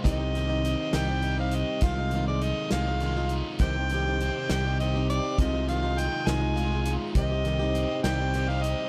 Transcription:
<<
  \new Staff \with { instrumentName = "Harmonica" } { \time 6/8 \key c \minor \tempo 4. = 68 ees''4. g''8. f''16 ees''8 | f''8. d''16 ees''8 f''4 r8 | g''4. g''8 ees''8 d''8 | ees''8 f''8 g''8 aes''4 r8 |
ees''4. g''8. f''16 ees''8 | }
  \new Staff \with { instrumentName = "Steel-string acoustic guitar" } { \time 6/8 \key c \minor <c ees c' ees' g'>16 <c' ees' g'>16 <ees c' ees' g'>16 <c' ees' g'>8. <c ees c' ees' g'>16 <c' ees' g'>16 <ees c' ees' g'>16 <c' ees' g'>8. | <c ees aes ees' f'>16 <aes ees' f'>16 <ees aes ees' f'>16 <aes ees' f'>8. <c ees aes ees' f'>16 <aes ees' f'>16 <ees aes ees' f'>16 <aes ees' f'>8. | <c ees c' ees' g'>16 <c' ees' g'>16 <ees c' ees' g'>16 <c' ees' g'>8. <c ees c' ees' g'>16 <c' ees' g'>16 <ees c' ees' g'>16 <c' ees' g'>8. | <c ees aes ees' f'>16 <aes ees' f'>16 <ees aes ees' f'>16 <aes ees' f'>8. <c ees aes ees' f'>16 <aes ees' f'>16 <ees aes ees' f'>16 <aes ees' f'>8. |
<c ees c' ees' g'>16 <c' ees' g'>16 <ees c' ees' g'>16 <c' ees' g'>8. <c ees c' ees' g'>16 <c' ees' g'>16 <ees c' ees' g'>16 <c' ees' g'>8. | }
  \new Staff \with { instrumentName = "Tonewheel organ" } { \time 6/8 \key c \minor r2. | r2. | <c' ees' g'>2. | <ees' f' aes'>2. |
<c' ees' g'>2. | }
  \new Staff \with { instrumentName = "Overdriven electric guitar" } { \time 6/8 \key c \minor c8 ees8 c'8 g8 g'8 c'8 | c8 ees8 ees'8 aes8 f'8 ees'8 | c8 ees8 c'8 g8 g'8 c'8 | c8 ees8 ees'8 aes8 f'8 ees'8 |
c8 ees8 c'8 g8 g'8 c'8 | }
  \new Staff \with { instrumentName = "Fingered electric bass" } { \clef bass \time 6/8 \key c \minor c,4. c,4. | c,4. c,4. | c,4. c,4. | c,4. c,4. |
c,4. c,4. | }
  \new DrumStaff \with { instrumentName = "Drums" } \drummode { \time 6/8 <hh bd>8 hh8 hh8 <hh sn>8 hh8 hh8 | <hh bd>8 hh8 hh8 <hh sn>8 hh8 hh8 | <hh bd>8 hh8 hh8 <hh sn>8 hh8 hh8 | <hh bd>8 hh8 hh8 <hh sn>8 hh8 hh8 |
<hh bd>8 hh8 hh8 <hh sn>8 hh8 hh8 | }
>>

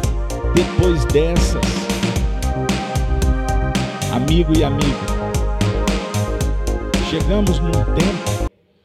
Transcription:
<<
  \new Staff \with { instrumentName = "Analog synth pad" } { \time 4/4 \key c \minor \tempo 4 = 113 <f' bes' d''>1 | <c c' g' ees'' g''>1 | <aes aes' bes' c''>1 | <f' aes'>1 | }
  \new Staff \with { instrumentName = "Analog synth bass" } { \clef bass \time 4/4 \key c \minor bes,,16 r16 bes,,16 bes,,16 bes,,16 r16 bes,,16 bes,,16 bes,,16 r16 bes,,16 bes,,16 bes,,16 r16 bes,,16 bes,,16 | c,16 r16 c,16 c,16 c,16 r16 c,16 c,16 c,16 r16 g,,16 c,16 c,16 r16 g,,16 c,16 | aes,,16 r16 aes,,16 aes,,16 aes,,16 r16 aes,,16 aes,,16 aes,,16 r16 aes,16 aes,,16 aes,,16 r16 aes,16 aes,,16 | aes,,16 r16 aes,,16 aes,,16 aes,,16 r16 aes,,16 aes,,16 aes,,16 r16 aes,16 aes,,16 aes,,16 r16 aes,16 aes,,16 | }
  \new DrumStaff \with { instrumentName = "Drums" } \drummode { \time 4/4 <hh bd>8 hh8 <hh sn>8 hh8 <hh bd>8 <hh bd sn>8 <hh sn>16 sn16 <hho sn>16 sn16 | <hh bd>8 hh8 <hh sn>8 <hh bd>8 <hh bd>8 <hh bd>8 <hh sn>8 hho8 | <hh bd>8 hh8 <hh sn>8 hh8 <hh bd>8 <hh sn>8 <hh sn>8 hho8 | <hh bd>8 hh8 <hh sn>8 <hh bd>8 <hh bd>8 <hh bd>8 <hh sn>8 hho8 | }
>>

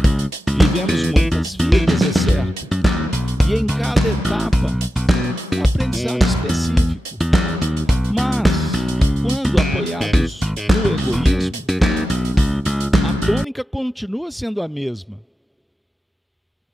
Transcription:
<<
  \new Staff \with { instrumentName = "Slap bass" } { \clef bass \time 4/4 \key fis \dorian \tempo 4 = 107 cis,8 r16 cis,8 r16 e,8 e16 e,16 r16 e,16 e16 e,16 r16 e,16 | fis,8 r16 fis,16 dis,8 b,,8 cis,8 cis,8 cis,8 a,,8 | b,,8. b,,16 b,8 r16 fis,16 r16 b,,16 b,8 b,,8 e,8~ | e,8 r16 e,16 e,8 dis,8 b,,8 cis,8 dis,8 b,,8 |
cis,8. cis,16 cis8 r16 gis,16 e,16 r16 gis,,16 gis,16 r16 gis,,16 cis,16 e,,16 | fis,8 r16 fis,16 dis,8 b,,8 cis,8 cis,8 cis,8 a,,8 | }
  \new DrumStaff \with { instrumentName = "Drums" } \drummode { \time 4/4 <hh bd>16 hh16 hh16 hh16 <hc bd sn>16 hh16 hh16 hh16 <hh bd>16 hh16 hh16 hh16 <bd sn>16 sn16 sn16 sn16 | <hh bd>8 hh16 hh16 <hc bd sn>8 hh16 hh16 <hh bd>16 hh16 hh16 hh16 <hc bd sn>16 hh16 hh16 hh16 | <hh bd>16 hh16 hh16 hh16 <hc bd sn>16 hh16 hh16 hh16 <hh bd>16 hh16 hh16 hh16 <hc bd sn>16 hh16 hh16 hh16 | <hh bd>8 hh16 hh16 <hc bd sn>16 hh16 hh16 hh16 <hh bd>16 hh16 hh16 hh16 <hc bd sn>8 hh16 hh16 |
<hh bd>16 hh16 hh16 hh16 <hc bd sn>8 hh16 hh16 <hh bd>16 hh16 hh16 hh16 <hc bd sn>16 hh16 hho16 hh16 | <hh bd>16 hh16 hh16 hh16 <hc bd sn>16 hh16 hh16 hh16 <hh bd>8 hh16 hh16 <hc bd sn>16 hh16 hh16 hh16 | }
>>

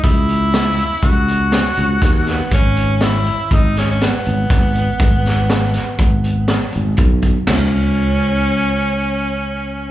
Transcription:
<<
  \new Staff \with { instrumentName = "Tenor saxophone" } { \time 5/4 \key gis \phrygian \tempo 4 = 121 e'2 fis'2~ fis'8 b8 | cis'4 e'4 dis'8 cis'16 cis'16 b2~ | b1 r4 | cis'1~ cis'4 | }
  \new Staff \with { instrumentName = "Fretless electric bass" } { \clef bass \time 5/4 \key gis \phrygian cis,2 cis,4. cis,8 dis,4 | gis,,2 gis,,4. gis,,8 gis,,4 | gis,,2 gis,,4. gis,,8 b,,4 | cis,1~ cis,4 | }
  \new DrumStaff \with { instrumentName = "Drums" } \drummode { \time 5/4 <hh bd>8 hh8 <hh sn>8 hh8 <hh bd>8 hh8 <hh sn>8 hh8 <hh bd sn>8 <hh sn>8 | <hh bd>8 hh8 <hh sn>8 hh8 <hh bd>8 <hh sn>8 <hh sn>8 hh8 <hh bd sn>8 hh8 | <hh bd>8 <hh sn>8 <hh sn>8 <hh sn>8 <hh bd>8 hh8 <hh sn>8 hh8 <hh bd>8 <hh bd>8 | <cymc sn tomfh>4 r4 r4 r4 r4 | }
>>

